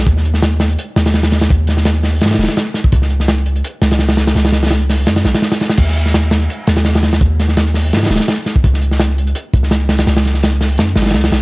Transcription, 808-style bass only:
0.07 0.77 D#2 loud
0.96 1.49 D#2 medium
1.50 2.23 D#2 loud
2.21 2.37 G#2 medium
2.39 2.48 D#1 loud
2.93 3.63 C#2 loud
3.82 4.34 C#2 medium
4.35 5.08 C#2 loud
5.07 5.23 F#2 medium
5.24 5.33 B1 medium
5.78 6.48 D#2 loud
6.68 7.20 D#2 medium
7.21 7.94 D#2 loud
7.92 8.09 G#2 medium
8.10 8.19 D#1 loud
8.64 9.34 C#2 loud
9.54 10.06 C#2 medium
10.07 10.80 C#2 loud
10.78 10.95 F#2 medium
10.96 11.15 G#1 loud
11.14 11.30 C#2 loud
11.32 11.42 B1 medium

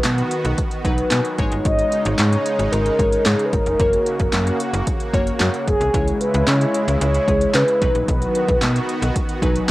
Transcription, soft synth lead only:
1.65 2.15 D#5 loud
2.19 2.73 C#5 loud
2.72 3.27 A#4 medium
3.25 3.45 G#4 medium
3.46 3.54 B4 medium
3.53 4.60 A#4 medium
5.68 6.17 G#4 loud
6.21 6.46 B4 loud
6.48 6.97 C#5 loud
7.01 7.56 C#5 loud
7.55 8.07 B4 loud
8.08 8.58 B4 medium

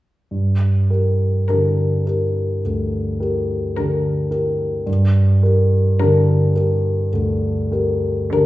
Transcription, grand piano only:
0.31 0.89 G2 soft
0.90 1.44 G4 soft
0.90 1.44 A#4 soft
1.49 2.03 D4 soft
1.49 2.03 G4 soft
1.49 2.03 A#4 soft
2.06 2.60 G4 soft
2.06 2.60 A#4 soft
2.65 3.19 D2 soft
3.20 3.72 G4 soft
3.20 3.73 A#4 soft
3.77 4.28 D4 soft
3.77 4.28 G4 soft
3.77 4.29 A#4 soft
4.31 4.83 G4 soft
4.31 4.83 A#4 soft
4.86 5.41 G2 soft
5.43 5.96 G4 soft
5.43 5.96 A#4 soft
5.99 6.53 D4 soft
5.99 6.53 G4 soft
5.99 6.53 A#4 soft
6.56 7.09 G4 soft
6.56 7.09 A#4 soft
7.13 7.69 D2 soft
7.72 8.28 G4 soft
7.72 8.28 A#4 soft
8.32 8.46 D4 soft
8.32 8.46 G4 soft
8.32 8.46 A#4 soft

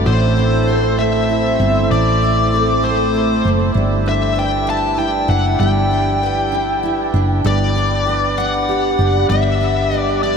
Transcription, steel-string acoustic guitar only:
0.00 0.98 A3 medium
0.00 0.12 D4 medium
0.00 0.12 F#4 medium
0.00 0.68 A4 medium
0.06 1.90 A2 medium
0.37 1.59 C4 medium
0.68 2.52 A4 medium
0.98 2.82 A3 medium
1.29 3.13 E4 medium
1.60 2.21 C4 medium
1.91 3.76 A2 medium
2.22 3.44 C4 medium
2.54 3.82 A4 medium
2.83 3.74 A3 medium
3.14 4.09 E4 medium
3.45 3.82 C4 medium
3.74 5.60 G3 medium
4.06 4.66 D4 medium
4.36 6.23 B4 medium
4.67 5.28 D4 medium
4.97 6.82 E4 medium
5.28 5.91 D4 medium
5.60 7.44 G3 medium
5.91 6.52 D4 medium
6.23 8.06 B4 medium
6.52 7.13 D4 medium
6.83 7.51 E4 medium
7.14 7.75 D4 medium
7.45 9.28 G3 medium
7.76 8.37 D4 medium
8.07 9.90 B4 medium
8.38 8.98 D4 medium
8.69 10.36 G4 medium
8.99 9.60 D4 medium
9.30 10.36 G3 medium
9.61 10.23 D4 medium
9.91 10.36 B4 medium
10.23 10.36 D4 medium

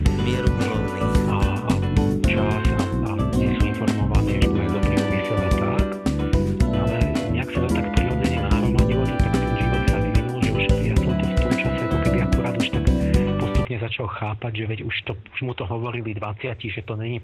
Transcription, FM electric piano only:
0.05 1.00 G3 medium
0.05 1.00 B3 medium
0.05 1.00 D4 medium
0.05 1.00 F#4 medium
0.05 1.00 A4 loud
1.14 1.85 G3 medium
1.14 1.86 B3 medium
1.14 1.86 D4 medium
1.14 1.86 F#4 medium
1.14 1.86 A4 loud
1.96 2.20 G3 medium
1.96 2.20 B3 medium
1.96 2.20 D4 medium
1.96 2.20 F#4 medium
1.96 2.20 A4 loud
2.23 3.18 A3 loud
2.23 3.18 C4 medium
2.23 3.18 E4 medium
2.23 3.18 F#4 medium
2.23 3.18 C5 loud
3.32 4.03 A3 medium
3.32 4.04 B3 loud
3.32 4.04 C4 medium
3.32 3.39 D4 medium
3.32 4.04 F#4 medium
3.39 4.07 D#4 medium
4.14 4.38 A3 medium
4.14 4.38 C4 medium
4.14 4.38 D#4 medium
4.14 4.39 F#4 medium
4.14 4.39 B4 loud
4.42 5.36 G3 medium
4.42 5.36 D4 medium
4.42 5.37 E4 medium
4.42 5.37 F#4 medium
4.42 5.37 B4 loud
5.51 6.22 G3 medium
5.51 6.22 D4 medium
5.51 6.22 E4 medium
5.51 6.22 F#4 medium
5.51 6.22 B4 loud
6.33 6.57 G3 loud
6.33 6.57 D4 medium
6.33 6.57 E4 medium
6.33 6.57 F#4 medium
6.33 6.57 B4 loud
6.60 7.54 A3 loud
6.60 7.55 B3 medium
6.60 6.67 C#4 medium
6.60 7.55 F4 medium
6.60 7.55 B4 loud
6.67 7.58 D4 medium
7.69 8.40 G#3 medium
7.69 8.40 D4 medium
7.69 8.40 E4 medium
7.69 8.40 F4 medium
7.69 8.40 B4 medium
8.51 8.75 G#3 medium
8.51 8.75 D4 medium
8.51 8.75 E4 medium
8.51 8.75 F4 medium
8.51 8.75 B4 loud
8.78 9.72 A3 medium
8.78 9.73 C4 medium
8.78 9.73 D4 medium
8.78 9.73 G4 medium
8.78 9.73 B4 loud
9.87 10.58 A3 medium
9.87 10.58 C4 medium
9.87 10.58 D4 medium
9.87 10.58 G4 medium
9.87 10.58 B4 medium
10.69 10.93 A3 medium
10.69 10.93 C4 medium
10.69 10.93 D4 medium
10.69 10.93 G4 medium
10.69 10.93 B4 loud
10.96 11.90 F#3 loud
10.96 11.91 C4 medium
10.96 11.91 D4 medium
10.96 11.91 E4 medium
10.96 11.91 B4 loud
12.05 12.76 F#3 medium
12.05 12.76 C4 medium
12.05 12.76 D4 medium
12.05 12.76 E4 medium
12.05 12.76 D5 medium
12.87 13.10 F#3 loud
12.87 13.10 C4 medium
12.87 13.11 D4 medium
12.87 13.11 E4 medium
12.87 13.11 B4 medium
13.13 13.65 G3 loud
13.13 13.65 B3 medium
13.13 13.65 D4 medium
13.13 13.65 F#4 medium
13.13 13.65 B4 loud

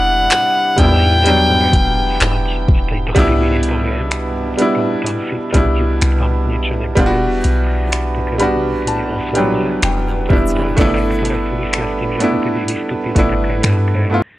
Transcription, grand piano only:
0.00 0.49 G3 loud
0.00 0.50 B3 medium
0.00 0.51 D4 medium
0.00 0.51 E4 loud
0.76 1.23 G3 medium
0.76 1.24 B3 medium
0.76 1.25 D4 medium
0.81 1.27 E4 medium
1.24 2.78 G3 medium
1.24 2.79 B3 medium
1.24 2.79 D4 medium
1.28 2.80 F#3 medium
3.15 4.30 G3 loud
3.15 4.31 B3 loud
3.15 4.31 D4 loud
3.19 4.32 E4 loud
4.57 5.35 G3 medium
4.57 5.35 B3 medium
4.57 5.36 D4 medium
4.62 5.37 E4 loud
5.53 6.68 G3 medium
5.53 6.69 B3 medium
5.53 6.69 D4 medium
5.57 6.70 E4 medium
6.95 8.11 G3 loud
6.95 8.12 B3 loud
6.95 8.12 D4 loud
7.00 7.05 F4 loud
7.06 8.16 F#4 loud
8.38 9.15 G3 medium
8.38 9.16 B3 medium
8.38 9.17 D4 medium
8.38 8.84 B5 medium
8.43 9.18 F#4 loud
8.88 9.32 A5 medium
9.34 10.11 G3 medium
9.34 10.11 B3 medium
9.34 10.12 D4 medium
9.34 9.80 G5 medium
9.38 10.13 F#3 medium
9.84 10.27 G5 medium
10.29 10.68 G3 medium
10.29 10.68 B3 medium
10.29 10.69 D4 medium
10.29 10.75 E5 medium
10.33 10.70 E4 medium
10.77 11.92 A3 loud
10.77 11.93 B3 loud
10.77 11.93 D4 loud
10.81 11.94 E4 loud
12.19 12.96 A3 medium
12.19 12.97 B3 medium
12.19 12.98 D4 medium
12.24 12.99 E4 medium
13.15 14.08 A3 medium
13.15 14.10 B3 medium
13.15 14.12 D4 medium
13.19 14.11 E4 loud
14.10 14.22 A3 medium
14.10 14.22 B3 medium
14.10 14.22 E4 medium
14.14 14.22 F4 loud

